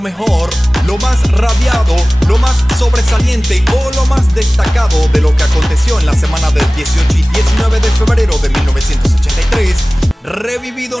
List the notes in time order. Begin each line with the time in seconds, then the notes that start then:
0.27 B1, kick, closed hi-hat, shaker
0.40 closed hi-hat
0.51 open hi-hat, shaker
0.64 closed hi-hat
0.76 kick, snare, clap, closed hi-hat, shaker
0.88 closed hi-hat
1.00 open hi-hat, shaker
1.13 closed hi-hat
1.24 kick, closed hi-hat, shaker
1.37 closed hi-hat
1.49 snare, open hi-hat, shaker
1.61 snare, closed hi-hat
1.73 kick, snare, clap, closed hi-hat, shaker
1.86 snare, closed hi-hat
1.98 open hi-hat, shaker
2.10 closed hi-hat
2.22 kick, closed hi-hat, shaker
2.35 snare, closed hi-hat
2.47 open hi-hat, shaker
2.59 closed hi-hat
2.71 kick, snare, clap, closed hi-hat, shaker
2.83 snare, closed hi-hat
2.95 open hi-hat, shaker
3.08 snare, closed hi-hat
3.20 kick, closed hi-hat, shaker
3.32 closed hi-hat
3.44 open hi-hat, shaker
3.57 closed hi-hat
3.67 kick, snare, clap, closed hi-hat, shaker
3.81 closed hi-hat
3.93 open hi-hat, shaker
4.05 closed hi-hat
4.17 kick, closed hi-hat, shaker
4.30 closed hi-hat
4.42 open hi-hat, shaker
4.54 closed hi-hat
4.66 kick, snare, clap, closed hi-hat, shaker
4.79 closed hi-hat
4.90 open hi-hat, shaker
5.03 closed hi-hat
5.15 kick, closed hi-hat, shaker
5.27 closed hi-hat
5.38 snare, open hi-hat, shaker
5.51 snare, closed hi-hat
5.63 kick, snare, clap, closed hi-hat, shaker
5.76 snare, closed hi-hat
5.88 open hi-hat, shaker
6.00 closed hi-hat
6.12 kick, closed hi-hat, shaker
6.24 snare, closed hi-hat
6.36 open hi-hat, shaker
6.49 closed hi-hat
6.61 kick, snare, clap, closed hi-hat, shaker
6.74 snare, closed hi-hat
6.86 open hi-hat, shaker
6.98 snare, closed hi-hat
7.10 kick, closed hi-hat, shaker
7.22 closed hi-hat
7.34 snare, open hi-hat, shaker
7.47 snare, closed hi-hat, shaker
7.58 kick, snare, clap, closed hi-hat, shaker
7.71 snare, closed hi-hat, shaker
7.83 snare, open hi-hat, shaker
7.95 closed hi-hat
8.07 E1, kick, closed hi-hat, shaker
8.20 closed hi-hat
8.32 open hi-hat, shaker
8.44 closed hi-hat
8.56 kick, snare, clap, closed hi-hat, shaker
8.68 closed hi-hat
8.81 open hi-hat, shaker
8.93 closed hi-hat
9.05 kick, closed hi-hat, shaker
9.17 closed hi-hat
9.29 snare, open hi-hat, shaker
9.42 snare, closed hi-hat
9.54 kick, snare, clap, closed hi-hat, shaker
9.66 snare, closed hi-hat
9.78 open hi-hat, shaker
9.91 closed hi-hat
10.02 kick, closed hi-hat, shaker